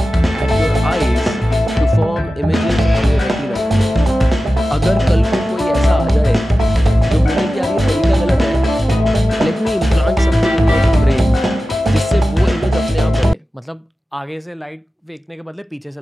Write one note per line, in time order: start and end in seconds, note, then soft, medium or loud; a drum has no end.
0.00 0.12 G3 medium
0.00 2.50 A3 medium
0.00 2.50 C4 medium
0.00 2.49 E4 medium
0.00 2.50 A4 loud
0.13 0.22 E2 loud
0.13 0.29 C4 soft
0.13 0.28 G4 medium
0.13 0.28 A4 medium
0.13 0.28 E5 medium
0.13 kick medium
0.13 closed hi-hat medium
0.24 muted clean electric guitar stroke soft
0.24 snare medium
0.38 0.47 C2 medium
0.38 0.49 G3 medium
0.38 muted hollow-body jazz guitar stroke soft
0.38 closed hi-hat soft
0.48 0.62 G1 medium
0.48 0.63 A3 medium
0.48 0.70 C4 medium
0.48 0.64 G4 medium
0.48 0.63 A4 medium
0.48 0.62 E5 medium
0.48 open hi-hat medium
0.63 0.76 G#1 medium
0.63 muted hollow-body jazz guitar stroke soft
0.63 closed hi-hat medium
0.73 0.87 A1 loud
0.73 0.88 A3 medium
0.73 0.95 C4 medium
0.73 0.96 G4 medium
0.73 0.96 A4 medium
0.73 0.96 E5 medium
0.73 closed hi-hat medium
0.91 muted clean electric guitar stroke soft
0.91 snare soft
0.91 closed hi-hat soft
0.99 1.13 C2 medium
0.99 1.14 G3 medium
0.99 muted hollow-body jazz guitar stroke soft
0.99 closed hi-hat medium
1.15 1.24 C4 medium
1.15 1.25 G4 medium
1.15 1.25 A4 medium
1.15 1.26 E5 medium
1.15 snare soft
1.15 closed hi-hat soft
1.25 1.39 G3 medium
1.25 muted hollow-body jazz guitar stroke soft
1.25 muted fingered electric bass stroke soft
1.25 snare loud
1.41 1.61 A1 medium
1.41 closed hi-hat soft
1.50 1.69 C4 medium
1.50 1.65 G4 medium
1.50 1.64 A4 medium
1.50 1.63 E5 medium
1.50 muted clean electric guitar stroke soft
1.50 closed hi-hat medium
1.64 1.75 A3 medium
1.64 muted hollow-body jazz guitar stroke soft
1.64 closed hi-hat medium
1.68 snare soft
1.75 1.97 C4 medium
1.75 1.98 G4 medium
1.75 1.98 A4 loud
1.75 1.98 E5 loud
1.75 muted clean electric guitar stroke soft
1.75 muted fingered electric bass stroke soft
1.75 kick medium
1.93 2.00 A2 medium
1.93 2.01 E3 medium
2.01 2.15 G3 medium
2.01 muted hollow-body jazz guitar stroke soft
2.16 2.26 D2 loud
2.16 2.32 C4 soft
2.16 2.32 G4 medium
2.16 2.31 A4 medium
2.16 2.31 E5 medium
2.28 muted fingered electric bass stroke soft
2.28 muted clean electric guitar stroke soft
2.42 2.51 E2 medium
2.42 2.51 G3 medium
2.42 muted hollow-body jazz guitar stroke soft
2.52 2.66 A3 medium
2.52 2.74 C4 medium
2.52 2.68 G4 medium
2.52 2.68 A4 medium
2.52 2.67 E5 medium
2.52 snare loud
2.68 2.76 G#1 medium
2.68 muted hollow-body jazz guitar stroke soft
2.68 snare medium
2.78 2.99 A1 loud
2.78 2.93 E3 medium
2.78 2.91 A3 medium
2.78 3.00 E4 medium
2.78 3.00 G4 medium
2.78 3.00 C5 medium
2.78 3.01 E5 medium
2.78 kick loud
2.78 crash loud
2.94 3.08 A3 medium
2.94 muted clean electric guitar stroke soft
2.94 snare soft
2.94 closed hi-hat soft
3.03 3.16 A1 medium
3.03 3.17 G3 medium
3.03 3.56 G3 medium
3.03 muted hollow-body jazz guitar stroke soft
3.03 kick loud
3.03 closed hi-hat medium
3.19 3.27 E4 medium
3.19 3.27 G4 medium
3.19 3.28 C5 medium
3.19 3.29 F#5 medium
3.19 snare soft
3.19 closed hi-hat soft
3.28 3.42 G3 medium
3.28 muted hollow-body jazz guitar stroke soft
3.28 snare loud
3.54 3.99 A3 medium
3.54 3.73 E4 medium
3.54 3.70 G4 medium
3.54 3.69 C5 medium
3.54 3.69 E5 medium
3.54 muted clean electric guitar stroke soft
3.54 muted fingered electric bass stroke soft
3.54 closed hi-hat medium
3.70 3.78 G1 loud
3.70 3.79 A3 medium
3.70 muted hollow-body jazz guitar stroke soft
3.70 snare soft
3.70 closed hi-hat medium
3.79 4.01 E4 medium
3.79 4.01 G4 medium
3.79 4.02 C5 loud
3.79 4.02 E5 loud
3.79 muted clean electric guitar stroke soft
3.79 closed hi-hat medium
3.95 4.04 E3 medium
3.95 4.06 D4 medium
3.95 kick medium
3.95 snare soft
3.95 closed hi-hat soft
4.05 4.19 G3 medium
4.05 4.30 C4 loud
4.05 muted hollow-body jazz guitar stroke soft
4.05 muted fingered electric bass stroke soft
4.05 closed hi-hat medium
4.20 4.29 A1 medium
4.20 4.36 E4 medium
4.20 4.36 G4 medium
4.20 4.36 C5 medium
4.20 4.35 E5 medium
4.20 kick medium
4.20 snare soft
4.20 closed hi-hat soft
4.31 muted clean electric guitar stroke soft
4.31 muted fingered electric bass stroke soft
4.31 snare medium
4.45 4.55 C2 medium
4.45 4.54 G3 medium
4.45 muted hollow-body jazz guitar stroke medium
4.45 closed hi-hat soft
4.56 4.69 A3 medium
4.56 4.78 E4 medium
4.56 4.72 G4 medium
4.56 4.71 C5 medium
4.56 4.70 E5 loud
4.56 open hi-hat medium
4.72 4.80 G#1 medium
4.72 muted hollow-body jazz guitar stroke soft
4.72 closed hi-hat soft
4.82 5.02 A1 loud
4.82 5.02 G3 medium
4.82 4.95 A3 medium
4.82 5.04 E4 medium
4.82 5.04 G4 medium
4.82 5.04 C5 medium
4.82 5.05 E5 loud
4.82 closed hi-hat medium
4.97 5.11 C4 medium
4.97 muted clean electric guitar stroke soft
4.97 snare soft
5.07 5.20 A1 loud
5.07 5.20 G3 medium
5.07 5.58 A3 medium
5.07 muted hollow-body jazz guitar stroke soft
5.07 kick loud
5.07 closed hi-hat medium
5.23 5.31 E4 medium
5.23 5.32 G4 medium
5.23 5.33 C5 medium
5.23 5.33 E5 medium
5.23 snare soft
5.23 closed hi-hat soft
5.32 5.46 G3 medium
5.32 snare loud
5.49 closed hi-hat soft
5.57 6.02 D4 loud
5.57 5.76 E4 medium
5.57 5.74 G4 medium
5.57 5.73 C5 medium
5.57 5.73 E5 medium
5.57 muted clean electric guitar stroke soft
5.57 muted fingered electric bass stroke soft
5.57 closed hi-hat medium
5.73 5.82 C2 medium
5.73 5.82 A3 medium
5.73 muted hollow-body jazz guitar stroke soft
5.73 snare soft
5.73 closed hi-hat medium
5.84 6.06 E4 medium
5.84 6.06 G4 medium
5.84 6.06 C5 medium
5.84 6.06 E5 loud
5.84 muted clean electric guitar stroke soft
5.84 kick loud
5.84 closed hi-hat medium
5.99 6.08 E3 medium
5.99 6.09 C4 medium
5.99 closed hi-hat soft
6.08 6.22 G3 medium
6.08 6.33 A3 medium
6.08 muted fingered electric bass stroke soft
6.08 muted hollow-body jazz guitar stroke soft
6.08 kick medium
6.08 closed hi-hat medium
6.24 6.33 A1 loud
6.24 6.40 E4 medium
6.24 6.40 G4 medium
6.24 6.40 C5 medium
6.24 6.39 E5 medium
6.24 closed hi-hat soft
6.34 muted clean electric guitar stroke medium
6.34 snare medium
6.49 6.62 A1 medium
6.49 6.59 G3 medium
6.49 muted hollow-body jazz guitar stroke soft
6.49 kick medium
6.49 closed hi-hat soft
6.59 6.76 G1 medium
6.59 6.73 A3 medium
6.59 6.82 E4 medium
6.59 6.75 G4 medium
6.59 6.75 C5 loud
6.59 6.74 E5 loud
6.59 open hi-hat medium
6.75 6.84 G#1 medium
6.75 muted hollow-body jazz guitar stroke soft
6.75 kick medium
6.75 snare soft
6.75 closed hi-hat medium
6.85 7.06 A1 loud
6.85 6.99 A3 medium
6.85 7.07 E4 medium
6.85 7.08 G4 medium
6.85 7.08 C5 medium
6.85 7.08 E5 medium
6.85 kick loud
6.85 closed hi-hat medium
7.01 muted clean electric guitar stroke soft
7.01 snare soft
7.01 closed hi-hat soft
7.11 7.24 A1 loud
7.11 7.24 G3 medium
7.11 7.29 C4 medium
7.11 kick loud
7.11 closed hi-hat medium
7.26 7.57 D4 medium
7.26 7.37 E4 soft
7.26 7.37 G4 medium
7.26 7.37 C5 medium
7.26 7.39 F#5 medium
7.26 snare soft
7.26 closed hi-hat soft
7.37 7.50 G3 medium
7.37 muted hollow-body jazz guitar stroke soft
7.37 snare loud
7.53 7.66 C4 loud
7.53 closed hi-hat soft
7.62 7.79 D4 medium
7.62 7.81 E4 medium
7.62 7.78 G4 medium
7.62 7.77 C5 medium
7.62 7.77 E5 medium
7.62 muted clean electric guitar stroke soft
7.62 muted fingered electric bass stroke medium
7.62 closed hi-hat medium
7.77 7.86 G1 loud
7.77 7.86 A3 medium
7.77 muted hollow-body jazz guitar stroke soft
7.77 snare soft
7.77 closed hi-hat medium
7.81 7.92 C4 medium
7.87 8.09 E4 medium
7.87 8.15 E4 medium
7.87 8.09 G4 medium
7.87 8.10 C5 loud
7.87 8.10 E5 medium
7.87 muted clean electric guitar stroke soft
7.87 closed hi-hat medium
8.03 8.12 E3 medium
8.03 kick loud
8.03 snare soft
8.03 closed hi-hat soft
8.13 8.26 G3 medium
8.13 8.32 D4 medium
8.13 muted hollow-body jazz guitar stroke soft
8.13 muted fingered electric bass stroke soft
8.13 closed hi-hat medium
8.28 8.37 A1 medium
8.28 8.40 C4 loud
8.28 8.44 E4 medium
8.28 8.44 G4 medium
8.28 8.43 C5 medium
8.28 8.43 E5 medium
8.28 kick medium
8.28 closed hi-hat medium
8.38 8.65 E4 loud
8.38 muted clean electric guitar stroke soft
8.38 muted fingered electric bass stroke soft
8.38 snare medium
8.54 8.62 C2 medium
8.54 8.63 G3 medium
8.54 muted hollow-body jazz guitar stroke soft
8.54 closed hi-hat soft
8.63 8.77 A3 medium
8.63 8.80 D4 loud
8.63 8.86 E4 loud
8.63 8.79 G4 loud
8.63 8.78 C5 loud
8.63 8.78 E5 loud
8.63 open hi-hat medium
8.79 8.87 G#1 medium
8.79 8.90 C4 medium
8.79 muted hollow-body jazz guitar stroke medium
8.79 closed hi-hat soft
8.89 9.10 A1 loud
8.89 9.02 A3 medium
8.89 9.64 A3 medium
8.89 9.11 E4 medium
8.89 9.11 G4 medium
8.89 9.12 C5 medium
8.89 9.12 E5 medium
8.89 closed hi-hat medium
9.04 muted clean electric guitar stroke medium
9.04 snare soft
9.14 9.28 A1 medium
9.14 9.28 G3 medium
9.14 muted hollow-body jazz guitar stroke soft
9.14 closed hi-hat medium
9.29 9.38 E4 medium
9.29 9.39 G4 medium
9.29 9.39 C5 medium
9.29 9.40 E5 medium
9.29 snare soft
9.29 closed hi-hat soft
9.39 9.53 G3 medium
9.39 muted hollow-body jazz guitar stroke soft
9.39 snare loud
9.56 closed hi-hat soft
9.65 9.84 E4 medium
9.65 9.81 G4 medium
9.65 9.80 C5 medium
9.65 9.80 E5 medium
9.65 muted clean electric guitar stroke soft
9.65 muted fingered electric bass stroke soft
9.65 closed hi-hat medium
9.81 9.90 C2 loud
9.81 9.90 A3 medium
9.81 muted hollow-body jazz guitar stroke soft
9.81 snare soft
9.81 closed hi-hat medium
9.90 10.13 E4 medium
9.90 10.13 G4 medium
9.90 10.13 C5 medium
9.90 10.14 E5 loud
9.90 muted clean electric guitar stroke soft
9.90 kick loud
9.90 closed hi-hat medium
10.07 10.16 G3 medium
10.07 closed hi-hat soft
10.17 10.30 G3 medium
10.17 10.27 G3 medium
10.17 10.27 C4 medium
10.17 10.27 E4 medium
10.17 10.32 E4 loud
10.17 10.27 G4 loud
10.17 muted hollow-body jazz guitar stroke soft
10.17 muted fingered electric bass stroke soft
10.17 kick medium
10.17 closed hi-hat medium
10.32 10.41 A1 medium
10.32 10.72 E4 loud
10.32 10.48 E4 medium
10.32 10.48 G4 medium
10.32 10.47 C5 medium
10.32 10.47 E5 medium
10.32 snare soft
10.32 closed hi-hat soft
10.43 10.54 G3 loud
10.43 10.54 C4 medium
10.43 10.54 E4 medium
10.43 10.54 G4 loud
10.43 muted clean electric guitar stroke soft
10.43 snare loud
10.58 10.71 A1 medium
10.58 10.67 A3 medium
10.58 muted hollow-body jazz guitar stroke soft
10.58 kick medium
10.58 closed hi-hat soft
10.67 10.84 G1 loud
10.67 10.81 G3 medium
10.67 10.86 G3 loud
10.67 10.86 C4 loud
10.67 10.86 C4 medium
10.67 10.89 E4 medium
10.67 10.86 E4 loud
10.67 10.83 G4 medium
10.67 10.86 G4 loud
10.67 10.83 C5 loud
10.67 10.82 E5 loud
10.67 open hi-hat medium
10.83 10.92 G#1 medium
10.83 10.98 E4 loud
10.83 muted hollow-body jazz guitar stroke soft
10.83 kick medium
10.83 snare soft
10.83 closed hi-hat medium
10.93 11.14 A1 loud
10.93 11.06 A3 medium
10.93 11.12 D4 medium
10.93 11.15 E4 medium
10.93 11.15 G4 medium
10.93 11.15 C5 medium
10.93 11.16 E5 medium
10.93 kick loud
10.93 closed hi-hat medium
11.09 11.61 C4 medium
11.09 muted clean electric guitar stroke soft
11.09 snare soft
11.18 11.31 A1 loud
11.18 11.32 G3 medium
11.18 muted hollow-body jazz guitar stroke soft
11.18 kick medium
11.18 closed hi-hat medium
11.34 11.44 E4 medium
11.34 11.44 G4 medium
11.34 11.45 C5 medium
11.34 11.46 F#5 medium
11.34 snare soft
11.34 closed hi-hat soft
11.44 11.58 G3 medium
11.44 muted hollow-body jazz guitar stroke soft
11.44 snare loud
11.59 closed hi-hat soft
11.69 11.88 E4 medium
11.69 11.86 G4 medium
11.69 11.85 C5 medium
11.69 11.85 E5 medium
11.69 muted clean electric guitar stroke soft
11.69 muted fingered electric bass stroke medium
11.69 closed hi-hat medium
11.86 11.94 G1 loud
11.86 11.94 A3 medium
11.86 muted hollow-body jazz guitar stroke soft
11.86 snare soft
11.86 closed hi-hat medium
11.94 12.17 E4 medium
11.94 12.17 G4 medium
11.94 12.17 C5 loud
11.94 12.18 E5 loud
11.94 muted clean electric guitar stroke soft
11.94 closed hi-hat medium
12.11 12.20 E3 medium
12.11 kick medium
12.11 snare soft
12.22 12.34 G3 medium
12.22 muted hollow-body jazz guitar stroke soft
12.22 muted fingered electric bass stroke soft
12.22 closed hi-hat medium
12.36 12.45 A1 medium
12.36 12.52 E4 medium
12.36 12.52 G4 medium
12.36 12.52 C5 medium
12.36 12.51 E5 medium
12.36 kick medium
12.36 snare soft
12.36 closed hi-hat soft
12.47 muted clean electric guitar stroke soft
12.47 snare medium
12.62 12.70 C2 medium
12.62 12.71 G3 medium
12.62 muted hollow-body jazz guitar stroke soft
12.62 closed hi-hat soft
12.72 12.85 A3 medium
12.72 12.94 E4 loud
12.72 12.88 G4 medium
12.72 12.87 C5 medium
12.72 12.86 E5 medium
12.72 open hi-hat medium
12.88 12.96 G#1 medium
12.88 muted hollow-body jazz guitar stroke medium
12.88 closed hi-hat medium
12.97 13.18 A1 loud
12.97 13.11 A3 medium
12.97 13.19 E4 medium
12.97 13.20 G4 medium
12.97 13.20 C5 medium
12.97 13.20 E5 medium
12.97 closed hi-hat medium
13.13 muted clean electric guitar stroke soft
13.13 snare soft
13.13 closed hi-hat soft
13.23 13.33 A1 loud
13.23 13.33 G3 medium
13.23 13.33 E4 loud
13.23 kick loud
13.23 closed hi-hat medium